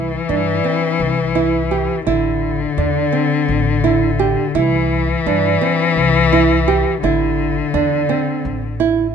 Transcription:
Already playing: upright bass C2, cello E3, nylon-string guitar E4
0.29 upright bass G2, nylon-string guitar D4
0.64 nylon-string guitar C4
1.00 upright bass C2
1.35 nylon-string guitar E4
1.71 nylon-string guitar G4
2.06 upright bass A1, cello D3, nylon-string guitar E4
2.77 upright bass E2, nylon-string guitar D4
3.12 nylon-string guitar C4
3.48 upright bass A1
3.84 nylon-string guitar E4
4.19 nylon-string guitar G4
4.55 upright bass C2, cello E3, nylon-string guitar E4
5.26 upright bass G2, nylon-string guitar D4
5.61 nylon-string guitar C4
5.96 upright bass C2
6.33 nylon-string guitar E4
6.68 nylon-string guitar G4
7.02 upright bass A1, cello D3, nylon-string guitar E4
7.74 upright bass E2, nylon-string guitar D4
8.09 nylon-string guitar C4
8.45 upright bass A1
8.80 nylon-string guitar E4

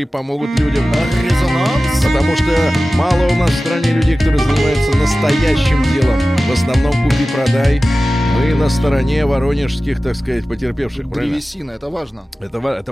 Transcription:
0.40 cello A#3
0.57 fretless electric bass C2, clean electric guitar D#4, kick, closed hi-hat
0.75 fretless electric bass A#1, clean electric guitar D#4, closed hi-hat
0.93 clean electric guitar F4, snare, closed hi-hat
1.11 fretless electric bass A#1, snare, closed hi-hat
1.30 fretless electric bass C3, cello C4, clean electric guitar D#4, kick, closed hi-hat
1.47 cello C4, clean electric guitar G4, closed hi-hat
1.66 clean electric guitar D#4, snare, closed hi-hat
1.75 fretless electric bass C2
1.84 clean electric guitar D#4, closed hi-hat
1.93 fretless electric bass C2
2.02 clean electric guitar C4, cello D#4, kick, snare, closed hi-hat
2.20 fretless electric bass F2, cello D#4, closed hi-hat
2.38 fretless electric bass A#1, clean electric guitar D#4, kick, closed hi-hat
2.56 fretless electric bass F2, clean electric guitar D#4, snare, closed hi-hat
2.74 clean electric guitar F4, snare, closed hi-hat
2.92 fretless electric bass F2, closed hi-hat
3.10 fretless electric bass C#2, clean electric guitar C#4, kick, snare, closed hi-hat
3.29 fretless electric bass A#2, clean electric guitar F4, closed hi-hat
3.38 fretless electric bass A#1
3.47 clean electric guitar C#4, snare, closed hi-hat
3.65 clean electric guitar C#4, snare, closed hi-hat
3.83 fretless electric bass A#2, clean electric guitar C4, closed hi-hat
4.02 fretless electric bass A#1, kick, closed hi-hat
4.20 fretless electric bass G#1, clean electric guitar D#4, kick, closed hi-hat
4.37 fretless electric bass G1, clean electric guitar D#4, cello G4, closed hi-hat
4.46 cello G4
4.56 clean electric guitar F4, cello G#4, snare, closed hi-hat
4.74 fretless electric bass G1, cello G#4, closed hi-hat
4.92 fretless electric bass G#2, clean electric guitar D#4, cello F4, kick, closed hi-hat
5.10 clean electric guitar G4, snare, closed hi-hat
5.29 clean electric guitar D#4, cello D#4, snare, closed hi-hat
5.38 fretless electric bass G#1
5.46 clean electric guitar D#4, closed hi-hat
5.55 fretless electric bass G#1, cello C#4
5.64 cello C4, clean electric guitar C4, kick, closed hi-hat
5.83 fretless electric bass D#2, cello D#4, snare, closed hi-hat
6.01 fretless electric bass A#1, cello C#4, clean electric guitar D#4, kick, closed hi-hat
6.19 fretless electric bass F2, clean electric guitar D#4, closed hi-hat
6.37 cello A#3, clean electric guitar F4, snare, closed hi-hat
6.56 fretless electric bass F2, closed hi-hat
6.74 fretless electric bass C#2, clean electric guitar C#4, kick, closed hi-hat
6.92 fretless electric bass A#2, clean electric guitar F4, closed hi-hat
7.02 fretless electric bass A#1
7.09 clean electric guitar C#4, snare, closed hi-hat
7.28 clean electric guitar C#4, snare, closed hi-hat
7.46 fretless electric bass A#2, clean electric guitar C4, closed hi-hat
7.64 fretless electric bass A#1, kick, closed hi-hat
7.82 fretless electric bass A#1, clean electric guitar A#3, kick, crash
7.86 clean electric guitar C#4 F4
7.94 clean electric guitar A#4

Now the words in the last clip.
и помогут людям. Резонанс. Потому что мало у нас в стране людей, которые занимаются настоящим делом. В основном купи-продай. Мы А тут- на стороне воронежских, так сказать, потерпевших. правильно? Древесина, это важно. Это, это,